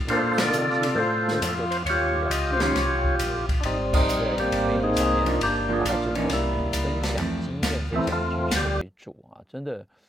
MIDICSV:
0, 0, Header, 1, 5, 480
1, 0, Start_track
1, 0, Key_signature, -1, "major"
1, 0, Tempo, 444115
1, 86, Time_signature, 4, 2, 24, 8
1, 9526, End_track
2, 0, Start_track
2, 0, Title_t, "Tonewheel organ"
2, 0, Program_c, 0, 16
2, 101, Note_on_c, 0, 72, 77
2, 105, Note_on_c, 0, 69, 56
2, 106, Note_on_c, 0, 65, 58
2, 421, Note_off_c, 0, 72, 0
2, 426, Note_off_c, 0, 65, 0
2, 428, Note_off_c, 0, 69, 0
2, 432, Note_on_c, 0, 74, 88
2, 439, Note_on_c, 0, 65, 60
2, 441, Note_on_c, 0, 69, 60
2, 1036, Note_on_c, 0, 72, 83
2, 1058, Note_off_c, 0, 69, 0
2, 1059, Note_off_c, 0, 65, 0
2, 1071, Note_on_c, 0, 69, 56
2, 1072, Note_on_c, 0, 65, 61
2, 1078, Note_off_c, 0, 74, 0
2, 1515, Note_off_c, 0, 69, 0
2, 1528, Note_on_c, 0, 69, 79
2, 1535, Note_off_c, 0, 72, 0
2, 1671, Note_off_c, 0, 69, 0
2, 1846, Note_on_c, 0, 72, 87
2, 1918, Note_off_c, 0, 72, 0
2, 1975, Note_off_c, 0, 65, 0
2, 2012, Note_on_c, 0, 73, 98
2, 2047, Note_on_c, 0, 67, 66
2, 2051, Note_on_c, 0, 65, 65
2, 2493, Note_on_c, 0, 75, 91
2, 2502, Note_off_c, 0, 73, 0
2, 2713, Note_off_c, 0, 75, 0
2, 2735, Note_on_c, 0, 72, 67
2, 2819, Note_off_c, 0, 72, 0
2, 2822, Note_on_c, 0, 73, 89
2, 2826, Note_off_c, 0, 65, 0
2, 2831, Note_off_c, 0, 67, 0
2, 2839, Note_on_c, 0, 65, 62
2, 2843, Note_on_c, 0, 67, 62
2, 3410, Note_off_c, 0, 73, 0
2, 3738, Note_off_c, 0, 65, 0
2, 3740, Note_off_c, 0, 67, 0
2, 3896, Note_on_c, 0, 62, 60
2, 3930, Note_off_c, 0, 62, 0
2, 3945, Note_on_c, 0, 63, 84
2, 3949, Note_on_c, 0, 60, 59
2, 3950, Note_on_c, 0, 55, 61
2, 4084, Note_off_c, 0, 63, 0
2, 4258, Note_off_c, 0, 55, 0
2, 4260, Note_off_c, 0, 60, 0
2, 4266, Note_on_c, 0, 63, 92
2, 4271, Note_on_c, 0, 55, 57
2, 4273, Note_on_c, 0, 60, 61
2, 4702, Note_off_c, 0, 63, 0
2, 4749, Note_off_c, 0, 60, 0
2, 4751, Note_on_c, 0, 67, 113
2, 4757, Note_on_c, 0, 58, 66
2, 4762, Note_on_c, 0, 60, 68
2, 5174, Note_off_c, 0, 55, 0
2, 5185, Note_off_c, 0, 67, 0
2, 5216, Note_off_c, 0, 60, 0
2, 5222, Note_on_c, 0, 63, 73
2, 5227, Note_on_c, 0, 68, 112
2, 5229, Note_on_c, 0, 60, 69
2, 5658, Note_off_c, 0, 58, 0
2, 5678, Note_off_c, 0, 63, 0
2, 5691, Note_on_c, 0, 63, 83
2, 5710, Note_off_c, 0, 68, 0
2, 5814, Note_off_c, 0, 60, 0
2, 5853, Note_off_c, 0, 63, 0
2, 5870, Note_on_c, 0, 67, 94
2, 5871, Note_on_c, 0, 58, 71
2, 5876, Note_on_c, 0, 62, 65
2, 6186, Note_off_c, 0, 67, 0
2, 6195, Note_on_c, 0, 68, 84
2, 6345, Note_off_c, 0, 68, 0
2, 6365, Note_on_c, 0, 65, 79
2, 6643, Note_off_c, 0, 65, 0
2, 6682, Note_on_c, 0, 63, 73
2, 6775, Note_off_c, 0, 58, 0
2, 6778, Note_off_c, 0, 62, 0
2, 6814, Note_off_c, 0, 63, 0
2, 6835, Note_on_c, 0, 58, 51
2, 6838, Note_on_c, 0, 55, 49
2, 6843, Note_on_c, 0, 64, 68
2, 7581, Note_off_c, 0, 64, 0
2, 7738, Note_off_c, 0, 58, 0
2, 7740, Note_off_c, 0, 55, 0
2, 8600, Note_on_c, 0, 64, 73
2, 8602, Note_on_c, 0, 60, 59
2, 8603, Note_on_c, 0, 52, 60
2, 8605, Note_on_c, 0, 57, 62
2, 8740, Note_off_c, 0, 64, 0
2, 8741, Note_off_c, 0, 60, 0
2, 8742, Note_off_c, 0, 52, 0
2, 8743, Note_off_c, 0, 57, 0
2, 8779, Note_on_c, 0, 65, 67
2, 8781, Note_on_c, 0, 60, 52
2, 8785, Note_on_c, 0, 57, 54
2, 9202, Note_off_c, 0, 65, 0
2, 9204, Note_off_c, 0, 60, 0
2, 9205, Note_off_c, 0, 57, 0
2, 9250, Note_on_c, 0, 67, 80
2, 9260, Note_on_c, 0, 55, 63
2, 9526, Note_off_c, 0, 55, 0
2, 9526, Note_off_c, 0, 67, 0
2, 9526, End_track
3, 0, Start_track
3, 0, Title_t, "Hollow-body jazz guitar"
3, 0, Program_c, 1, 26
3, 86, Note_on_c, 1, 58, 46
3, 95, Note_on_c, 1, 62, 50
3, 98, Note_on_c, 1, 69, 50
3, 106, Note_on_c, 1, 72, 54
3, 373, Note_off_c, 1, 58, 0
3, 377, Note_off_c, 1, 62, 0
3, 379, Note_off_c, 1, 69, 0
3, 383, Note_off_c, 1, 72, 0
3, 2818, Note_on_c, 1, 51, 62
3, 2824, Note_on_c, 1, 61, 68
3, 2830, Note_on_c, 1, 67, 62
3, 2835, Note_on_c, 1, 72, 66
3, 2956, Note_off_c, 1, 51, 0
3, 2959, Note_off_c, 1, 61, 0
3, 2961, Note_off_c, 1, 67, 0
3, 2964, Note_off_c, 1, 72, 0
3, 5670, Note_on_c, 1, 53, 58
3, 5678, Note_on_c, 1, 58, 62
3, 5683, Note_on_c, 1, 62, 66
3, 5822, Note_off_c, 1, 53, 0
3, 5826, Note_off_c, 1, 58, 0
3, 5828, Note_off_c, 1, 62, 0
3, 6145, Note_on_c, 1, 53, 58
3, 6146, Note_on_c, 1, 58, 61
3, 6157, Note_on_c, 1, 62, 65
3, 6300, Note_off_c, 1, 53, 0
3, 6300, Note_off_c, 1, 58, 0
3, 6306, Note_off_c, 1, 62, 0
3, 6652, Note_on_c, 1, 52, 63
3, 6653, Note_on_c, 1, 61, 72
3, 6654, Note_on_c, 1, 58, 68
3, 6793, Note_off_c, 1, 52, 0
3, 6794, Note_off_c, 1, 61, 0
3, 6795, Note_off_c, 1, 58, 0
3, 7753, Note_on_c, 1, 52, 43
3, 7765, Note_on_c, 1, 60, 56
3, 7766, Note_on_c, 1, 57, 54
3, 8047, Note_off_c, 1, 52, 0
3, 8053, Note_off_c, 1, 60, 0
3, 8054, Note_off_c, 1, 57, 0
3, 8559, Note_on_c, 1, 52, 54
3, 8574, Note_on_c, 1, 57, 54
3, 8580, Note_on_c, 1, 60, 60
3, 8708, Note_off_c, 1, 52, 0
3, 8715, Note_off_c, 1, 57, 0
3, 8719, Note_off_c, 1, 60, 0
3, 9526, End_track
4, 0, Start_track
4, 0, Title_t, "Tonewheel organ"
4, 0, Program_c, 2, 16
4, 84, Note_on_c, 2, 46, 85
4, 550, Note_off_c, 2, 46, 0
4, 560, Note_on_c, 2, 48, 90
4, 1028, Note_off_c, 2, 48, 0
4, 1034, Note_on_c, 2, 45, 79
4, 1504, Note_off_c, 2, 45, 0
4, 1524, Note_on_c, 2, 41, 88
4, 1990, Note_off_c, 2, 41, 0
4, 2000, Note_on_c, 2, 39, 80
4, 2468, Note_off_c, 2, 39, 0
4, 2481, Note_on_c, 2, 37, 88
4, 2948, Note_off_c, 2, 37, 0
4, 2971, Note_on_c, 2, 36, 78
4, 3433, Note_off_c, 2, 36, 0
4, 3441, Note_on_c, 2, 34, 91
4, 3908, Note_off_c, 2, 34, 0
4, 3923, Note_on_c, 2, 32, 91
4, 4389, Note_off_c, 2, 32, 0
4, 4400, Note_on_c, 2, 34, 90
4, 4868, Note_off_c, 2, 34, 0
4, 4882, Note_on_c, 2, 32, 84
4, 5349, Note_off_c, 2, 32, 0
4, 5352, Note_on_c, 2, 36, 90
4, 5824, Note_off_c, 2, 36, 0
4, 5830, Note_on_c, 2, 31, 86
4, 6303, Note_off_c, 2, 31, 0
4, 6314, Note_on_c, 2, 34, 92
4, 6785, Note_off_c, 2, 34, 0
4, 6791, Note_on_c, 2, 36, 76
4, 7264, Note_off_c, 2, 36, 0
4, 7276, Note_on_c, 2, 37, 86
4, 7747, Note_off_c, 2, 37, 0
4, 7751, Note_on_c, 2, 41, 83
4, 8225, Note_off_c, 2, 41, 0
4, 8231, Note_on_c, 2, 38, 80
4, 8535, Note_off_c, 2, 38, 0
4, 8560, Note_on_c, 2, 38, 38
4, 8643, Note_off_c, 2, 38, 0
4, 8712, Note_on_c, 2, 40, 71
4, 9186, Note_off_c, 2, 40, 0
4, 9200, Note_on_c, 2, 38, 82
4, 9526, Note_off_c, 2, 38, 0
4, 9526, End_track
5, 0, Start_track
5, 0, Title_t, "Drums"
5, 90, Note_on_c, 9, 51, 53
5, 198, Note_off_c, 9, 51, 0
5, 411, Note_on_c, 9, 51, 68
5, 414, Note_on_c, 9, 38, 81
5, 520, Note_off_c, 9, 51, 0
5, 522, Note_off_c, 9, 38, 0
5, 573, Note_on_c, 9, 44, 55
5, 682, Note_off_c, 9, 44, 0
5, 898, Note_on_c, 9, 51, 65
5, 1006, Note_off_c, 9, 51, 0
5, 1385, Note_on_c, 9, 38, 36
5, 1493, Note_off_c, 9, 38, 0
5, 1535, Note_on_c, 9, 44, 55
5, 1535, Note_on_c, 9, 51, 70
5, 1644, Note_off_c, 9, 44, 0
5, 1644, Note_off_c, 9, 51, 0
5, 1855, Note_on_c, 9, 51, 47
5, 1963, Note_off_c, 9, 51, 0
5, 2015, Note_on_c, 9, 51, 58
5, 2123, Note_off_c, 9, 51, 0
5, 2497, Note_on_c, 9, 44, 51
5, 2497, Note_on_c, 9, 51, 73
5, 2605, Note_off_c, 9, 44, 0
5, 2605, Note_off_c, 9, 51, 0
5, 2811, Note_on_c, 9, 51, 42
5, 2813, Note_on_c, 9, 38, 49
5, 2919, Note_off_c, 9, 51, 0
5, 2921, Note_off_c, 9, 38, 0
5, 2978, Note_on_c, 9, 51, 56
5, 2980, Note_on_c, 9, 38, 36
5, 3086, Note_off_c, 9, 51, 0
5, 3088, Note_off_c, 9, 38, 0
5, 3291, Note_on_c, 9, 36, 50
5, 3400, Note_off_c, 9, 36, 0
5, 3452, Note_on_c, 9, 44, 58
5, 3452, Note_on_c, 9, 51, 65
5, 3560, Note_off_c, 9, 44, 0
5, 3560, Note_off_c, 9, 51, 0
5, 3771, Note_on_c, 9, 36, 65
5, 3773, Note_on_c, 9, 51, 49
5, 3880, Note_off_c, 9, 36, 0
5, 3881, Note_off_c, 9, 51, 0
5, 3927, Note_on_c, 9, 51, 55
5, 4035, Note_off_c, 9, 51, 0
5, 4251, Note_on_c, 9, 36, 83
5, 4253, Note_on_c, 9, 49, 75
5, 4359, Note_off_c, 9, 36, 0
5, 4361, Note_off_c, 9, 49, 0
5, 4419, Note_on_c, 9, 44, 60
5, 4527, Note_off_c, 9, 44, 0
5, 4733, Note_on_c, 9, 51, 41
5, 4841, Note_off_c, 9, 51, 0
5, 4888, Note_on_c, 9, 51, 58
5, 4996, Note_off_c, 9, 51, 0
5, 5366, Note_on_c, 9, 44, 54
5, 5366, Note_on_c, 9, 51, 68
5, 5474, Note_off_c, 9, 44, 0
5, 5474, Note_off_c, 9, 51, 0
5, 5687, Note_on_c, 9, 51, 45
5, 5795, Note_off_c, 9, 51, 0
5, 5848, Note_on_c, 9, 51, 62
5, 5956, Note_off_c, 9, 51, 0
5, 6327, Note_on_c, 9, 44, 64
5, 6327, Note_on_c, 9, 51, 65
5, 6435, Note_off_c, 9, 44, 0
5, 6435, Note_off_c, 9, 51, 0
5, 6649, Note_on_c, 9, 51, 44
5, 6757, Note_off_c, 9, 51, 0
5, 6804, Note_on_c, 9, 51, 63
5, 6806, Note_on_c, 9, 38, 33
5, 6912, Note_off_c, 9, 51, 0
5, 6914, Note_off_c, 9, 38, 0
5, 7122, Note_on_c, 9, 36, 50
5, 7230, Note_off_c, 9, 36, 0
5, 7274, Note_on_c, 9, 44, 59
5, 7274, Note_on_c, 9, 51, 66
5, 7382, Note_off_c, 9, 44, 0
5, 7382, Note_off_c, 9, 51, 0
5, 7602, Note_on_c, 9, 51, 46
5, 7604, Note_on_c, 9, 38, 54
5, 7710, Note_off_c, 9, 51, 0
5, 7712, Note_off_c, 9, 38, 0
5, 7757, Note_on_c, 9, 51, 51
5, 7865, Note_off_c, 9, 51, 0
5, 8244, Note_on_c, 9, 44, 51
5, 8244, Note_on_c, 9, 51, 65
5, 8246, Note_on_c, 9, 38, 62
5, 8352, Note_off_c, 9, 44, 0
5, 8352, Note_off_c, 9, 51, 0
5, 8354, Note_off_c, 9, 38, 0
5, 8724, Note_on_c, 9, 51, 50
5, 8832, Note_off_c, 9, 51, 0
5, 9201, Note_on_c, 9, 44, 57
5, 9201, Note_on_c, 9, 51, 71
5, 9203, Note_on_c, 9, 38, 63
5, 9309, Note_off_c, 9, 44, 0
5, 9309, Note_off_c, 9, 51, 0
5, 9311, Note_off_c, 9, 38, 0
5, 9526, End_track
0, 0, End_of_file